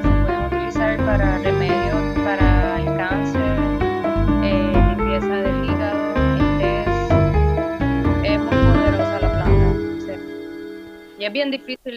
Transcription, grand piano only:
0, 0, Header, 1, 2, 480
1, 0, Start_track
1, 0, Tempo, 470958
1, 39, Time_signature, 5, 2, 24, 8
1, 11984, End_track
2, 0, Start_track
2, 0, Title_t, "Grand piano"
2, 0, Program_c, 0, 0
2, 42, Note_on_c, 0, 62, 76
2, 201, Note_off_c, 0, 62, 0
2, 290, Note_on_c, 0, 65, 72
2, 446, Note_off_c, 0, 65, 0
2, 527, Note_on_c, 0, 65, 67
2, 684, Note_off_c, 0, 65, 0
2, 769, Note_on_c, 0, 62, 73
2, 926, Note_off_c, 0, 62, 0
2, 1005, Note_on_c, 0, 60, 68
2, 1163, Note_off_c, 0, 60, 0
2, 1249, Note_on_c, 0, 62, 66
2, 1406, Note_off_c, 0, 62, 0
2, 1482, Note_on_c, 0, 67, 79
2, 1641, Note_off_c, 0, 67, 0
2, 1720, Note_on_c, 0, 65, 82
2, 1880, Note_off_c, 0, 65, 0
2, 1962, Note_on_c, 0, 62, 65
2, 2121, Note_off_c, 0, 62, 0
2, 2200, Note_on_c, 0, 62, 75
2, 2360, Note_off_c, 0, 62, 0
2, 2444, Note_on_c, 0, 62, 81
2, 2603, Note_off_c, 0, 62, 0
2, 2681, Note_on_c, 0, 64, 61
2, 2841, Note_off_c, 0, 64, 0
2, 2922, Note_on_c, 0, 64, 62
2, 3081, Note_off_c, 0, 64, 0
2, 3168, Note_on_c, 0, 61, 69
2, 3325, Note_off_c, 0, 61, 0
2, 3410, Note_on_c, 0, 60, 70
2, 3567, Note_off_c, 0, 60, 0
2, 3645, Note_on_c, 0, 62, 67
2, 3803, Note_off_c, 0, 62, 0
2, 3883, Note_on_c, 0, 66, 81
2, 4042, Note_off_c, 0, 66, 0
2, 4120, Note_on_c, 0, 64, 79
2, 4280, Note_off_c, 0, 64, 0
2, 4360, Note_on_c, 0, 62, 65
2, 4520, Note_off_c, 0, 62, 0
2, 4599, Note_on_c, 0, 62, 61
2, 4760, Note_off_c, 0, 62, 0
2, 4836, Note_on_c, 0, 65, 75
2, 4998, Note_off_c, 0, 65, 0
2, 5082, Note_on_c, 0, 69, 68
2, 5242, Note_off_c, 0, 69, 0
2, 5319, Note_on_c, 0, 67, 72
2, 5480, Note_off_c, 0, 67, 0
2, 5552, Note_on_c, 0, 60, 66
2, 5716, Note_off_c, 0, 60, 0
2, 5792, Note_on_c, 0, 62, 68
2, 5956, Note_off_c, 0, 62, 0
2, 6034, Note_on_c, 0, 62, 68
2, 6197, Note_off_c, 0, 62, 0
2, 6274, Note_on_c, 0, 60, 78
2, 6437, Note_off_c, 0, 60, 0
2, 6521, Note_on_c, 0, 62, 82
2, 6682, Note_off_c, 0, 62, 0
2, 6756, Note_on_c, 0, 65, 70
2, 6919, Note_off_c, 0, 65, 0
2, 6997, Note_on_c, 0, 65, 76
2, 7159, Note_off_c, 0, 65, 0
2, 7240, Note_on_c, 0, 64, 84
2, 7402, Note_off_c, 0, 64, 0
2, 7480, Note_on_c, 0, 68, 73
2, 7641, Note_off_c, 0, 68, 0
2, 7719, Note_on_c, 0, 64, 69
2, 7881, Note_off_c, 0, 64, 0
2, 7959, Note_on_c, 0, 61, 72
2, 8121, Note_off_c, 0, 61, 0
2, 8198, Note_on_c, 0, 62, 67
2, 8360, Note_off_c, 0, 62, 0
2, 8441, Note_on_c, 0, 62, 63
2, 8602, Note_off_c, 0, 62, 0
2, 8680, Note_on_c, 0, 60, 92
2, 8841, Note_off_c, 0, 60, 0
2, 8914, Note_on_c, 0, 62, 83
2, 9077, Note_off_c, 0, 62, 0
2, 9165, Note_on_c, 0, 64, 78
2, 9324, Note_off_c, 0, 64, 0
2, 9403, Note_on_c, 0, 64, 68
2, 9562, Note_off_c, 0, 64, 0
2, 9642, Note_on_c, 0, 55, 74
2, 9865, Note_off_c, 0, 55, 0
2, 11984, End_track
0, 0, End_of_file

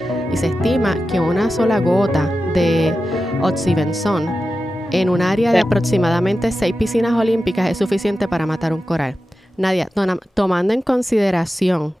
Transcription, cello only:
0, 0, Header, 1, 2, 480
1, 0, Start_track
1, 0, Key_signature, 5, "major"
1, 0, Tempo, 497512
1, 591, Time_signature, 3, 2, 24, 8
1, 2506, Tempo, 541516
1, 3466, Tempo, 591716
1, 3946, Tempo, 647249
1, 4426, Tempo, 711744
1, 8810, End_track
2, 0, Start_track
2, 0, Title_t, "Cello"
2, 0, Program_c, 0, 42
2, 0, Note_on_c, 0, 66, 42
2, 116, Note_on_c, 0, 63, 46
2, 130, Note_off_c, 0, 66, 0
2, 352, Note_on_c, 0, 66, 50
2, 367, Note_off_c, 0, 63, 0
2, 597, Note_on_c, 0, 68, 54
2, 611, Note_off_c, 0, 66, 0
2, 1064, Note_off_c, 0, 68, 0
2, 1070, Note_on_c, 0, 66, 52
2, 1307, Note_on_c, 0, 64, 53
2, 1322, Note_off_c, 0, 66, 0
2, 1534, Note_on_c, 0, 66, 47
2, 1548, Note_off_c, 0, 64, 0
2, 1767, Note_on_c, 0, 68, 56
2, 1781, Note_off_c, 0, 66, 0
2, 2980, Note_on_c, 0, 66, 46
2, 2993, Note_off_c, 0, 68, 0
2, 3212, Note_on_c, 0, 64, 46
2, 3226, Note_off_c, 0, 66, 0
2, 3464, Note_off_c, 0, 64, 0
2, 3469, Note_on_c, 0, 63, 53
2, 4425, Note_on_c, 0, 59, 36
2, 4435, Note_off_c, 0, 63, 0
2, 4661, Note_off_c, 0, 59, 0
2, 4898, Note_on_c, 0, 59, 38
2, 7081, Note_off_c, 0, 59, 0
2, 8810, End_track
0, 0, End_of_file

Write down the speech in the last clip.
Y se estima que una sola gota de oxybenzón en un área de aproximadamente seis piscinas olímpicas es suficiente para matar un coral. Nadia, tomando en consideración